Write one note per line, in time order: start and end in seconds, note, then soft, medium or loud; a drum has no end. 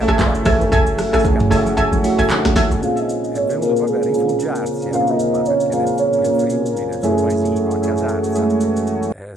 0.00 2.78 F#3 medium
0.00 1.13 A3 loud
0.00 2.78 A3 medium
0.00 1.13 C#4 loud
0.00 0.70 E4 loud
0.00 1.14 E4 loud
0.00 1.14 G#4 loud
0.00 0.82 A4 loud
0.08 0.19 G#1 medium
0.08 0.18 A4 medium
0.08 0.18 E5 medium
0.08 0.18 G#5 medium
0.08 cross-stick loud
0.08 shaker medium
0.19 0.44 F#1 loud
0.19 kick loud
0.19 clap loud
0.19 high conga medium
0.19 low conga medium
0.19 shaker medium
0.35 shaker medium
0.45 0.60 G#1 medium
0.45 0.59 A4 medium
0.45 0.60 E5 medium
0.45 0.60 G#5 medium
0.45 kick loud
0.45 cross-stick loud
0.45 open hi-hat medium
0.45 high conga medium
0.45 shaker medium
0.61 0.71 F#1 loud
0.61 shaker medium
0.72 1.12 F#1 loud
0.72 2.80 F#4 medium
0.72 1.10 A4 loud
0.72 1.10 E5 medium
0.72 1.10 G#5 loud
0.72 kick loud
0.72 low conga medium
0.72 shaker medium
0.87 shaker medium
0.98 cross-stick medium
0.98 open hi-hat medium
0.98 high conga medium
0.98 shaker medium
1.13 1.49 G#1 medium
1.13 1.44 A3 loud
1.13 1.44 C#4 medium
1.13 1.44 E4 medium
1.13 1.45 G#4 loud
1.13 1.48 A4 medium
1.13 1.48 E5 medium
1.13 1.48 G#5 medium
1.13 cross-stick loud
1.13 shaker medium
1.25 kick loud
1.25 low conga medium
1.25 shaker medium
1.40 mid tom loud
1.40 high conga medium
1.40 shaker medium
1.50 1.76 F#1 loud
1.50 1.94 A3 medium
1.50 1.95 C#4 medium
1.50 1.95 E4 medium
1.50 1.95 G#4 medium
1.50 1.75 A4 medium
1.50 1.75 E5 medium
1.50 1.76 G#5 medium
1.50 open hi-hat soft
1.50 low conga medium
1.50 shaker medium
1.66 high conga medium
1.66 shaker medium
1.77 1.92 F#1 loud
1.77 2.15 A4 loud
1.77 2.15 E5 medium
1.77 2.15 G#5 loud
1.77 shaker medium
1.93 2.03 G#1 medium
1.93 high conga medium
1.93 shaker medium
2.03 2.68 A3 medium
2.03 2.68 C#4 medium
2.03 2.69 E4 medium
2.03 2.69 F#4 loud
2.03 open hi-hat medium
2.03 high conga medium
2.03 shaker medium
2.18 2.29 F#1 loud
2.18 2.29 A4 medium
2.18 2.29 E5 medium
2.18 2.29 G#5 medium
2.18 shaker medium
2.30 clap loud
2.30 high conga medium
2.30 low conga medium
2.30 shaker medium
2.45 2.55 A1 medium
2.45 cross-stick loud
2.45 snare medium
2.45 shaker medium
2.56 2.71 G#1 loud
2.56 2.70 A4 medium
2.56 2.70 E5 medium
2.56 2.70 G#5 medium
2.56 cross-stick loud
2.56 snare medium
2.56 open hi-hat medium
2.56 high conga medium
2.56 shaker medium
2.71 2.82 F#1 medium
2.71 shaker soft
2.82 3.47 A#2 medium
2.82 7.00 C#3 medium
2.82 7.00 A#3 medium
2.82 3.47 C4 medium
2.82 3.47 C#4 medium
2.82 3.48 F4 medium
2.82 3.48 G#4 loud
2.82 6.99 A#4 medium
2.82 3.01 F5 loud
2.82 9.12 G#5 medium
2.82 shaker medium
2.97 3.38 D#5 loud
2.97 shaker medium
3.09 shaker medium
3.24 shaker medium
3.35 3.62 C#5 loud
3.35 shaker medium
3.50 shaker medium
3.60 4.05 A#2 medium
3.60 4.05 C4 medium
3.60 4.05 C#4 medium
3.60 4.05 F4 medium
3.60 4.06 G#4 medium
3.60 3.90 A#4 medium
3.60 shaker medium
3.76 shaker soft
3.87 4.67 G#4 medium
3.87 shaker medium
4.03 shaker medium
4.13 4.78 A#2 medium
4.13 4.79 C4 medium
4.13 4.79 C#4 medium
4.13 4.79 F4 medium
4.13 4.79 G#4 medium
4.13 shaker medium
4.29 shaker soft
4.40 shaker medium
4.55 shaker medium
4.66 shaker medium
4.82 shaker soft
4.92 5.57 A#2 medium
4.92 5.58 C4 medium
4.92 5.58 C#4 medium
4.92 5.58 F4 medium
4.92 5.58 A#4 medium
4.92 5.11 F5 loud
4.92 shaker medium
5.07 5.48 D#5 loud
5.07 shaker medium
5.19 shaker medium
5.34 shaker medium
5.46 5.72 C#5 loud
5.46 shaker medium
5.60 shaker medium
5.71 6.15 A#2 medium
5.71 6.16 C4 medium
5.71 6.16 C#4 medium
5.71 6.16 F4 medium
5.71 6.16 G#4 medium
5.71 5.97 F5 loud
5.71 shaker medium
5.87 shaker soft
5.98 6.74 C#5 medium
5.98 shaker medium
6.13 shaker medium
6.24 6.89 A#2 medium
6.24 6.89 A#3 medium
6.24 6.89 C#4 medium
6.24 6.90 F4 medium
6.24 6.90 A#4 medium
6.24 shaker medium
6.39 shaker soft
6.50 shaker medium
6.66 shaker medium
6.77 shaker medium
6.92 shaker soft
7.02 7.68 F#2 loud
7.02 9.12 E3 medium
7.02 7.68 A3 loud
7.02 9.12 A3 medium
7.02 7.68 C#4 loud
7.02 7.68 E4 loud
7.02 9.12 F#4 medium
7.02 7.69 G#4 loud
7.02 shaker medium
7.18 shaker medium
7.30 shaker medium
7.45 shaker medium
7.56 shaker medium
7.71 shaker medium
7.82 8.26 F#2 medium
7.82 8.26 A3 medium
7.82 8.26 C#4 medium
7.82 8.26 E4 medium
7.82 8.27 G#4 loud
7.82 shaker medium
7.97 shaker soft
8.08 shaker medium
8.24 shaker medium
8.34 8.99 F#2 medium
8.34 8.42 G#3 medium
8.34 9.00 C#4 medium
8.34 9.00 E4 medium
8.34 9.00 G#4 medium
8.34 shaker medium
8.41 9.03 A3 medium
8.50 shaker soft
8.61 shaker medium
8.76 shaker medium
8.87 shaker medium
9.03 shaker soft